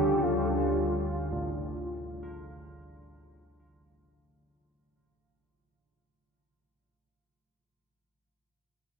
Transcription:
Already playing: D2 D3 G3 C#4 F4 G4
0.23 F4
1.32 A2
2.23 F4

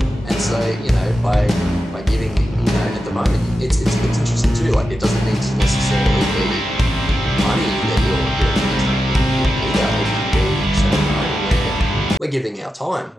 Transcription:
0.01 kick
0.30 snare, open hi-hat
0.45 A1
0.60 snare
0.89 A#1, kick, open hi-hat
1.33 kick
1.48 F2, snare, open hi-hat
2.07 G1, kick, open hi-hat
2.37 kick
2.52 A#1
2.66 snare, open hi-hat
3.11 G2
3.26 A#1, kick, open hi-hat
3.70 kick
3.85 A#1, snare, open hi-hat
4.44 A#2, kick, open hi-hat
4.74 kick
5.03 A#1, snare, open hi-hat
5.32 C2, snare
5.61 C2 C3 G3 C4, kick, open hi-hat
5.90 C3 G3 C4
6.06 kick
6.21 G2 C3 G3 C4, snare, open hi-hat
6.50 C3 G3 C4
6.79 A1 C3 G3 C4, kick, open hi-hat
7.08 C3 G3 C4, kick
7.25 C2
7.38 C3 G3 C4, snare, open hi-hat
7.67 C3 G3 C4
7.83 A2
7.97 C2 C3 G3 C4, kick, open hi-hat
8.26 C3 G3 C4
8.42 kick
8.55 C2 C3 G3 C4, snare, open hi-hat
8.86 C3 G3 C4
9.15 C3 G3 C4, kick, open hi-hat
9.44 C3 G3 C4, kick
9.73 C3 G3 C4, snare, open hi-hat
9.89 A1
10.03 C3 G3 C4, snare
10.31 G1 G2 D3 G3, kick, open hi-hat
10.62 G2 D3 G3
10.78 kick
10.91 D2 G2 D3 G3, snare, open hi-hat
11.20 G2 D3 G3
11.51 E1 G2 D3 G3, kick, open hi-hat
11.80 G2 D3 G3, kick
11.95 G1
12.09 G2 D3 G3, snare, open hi-hat

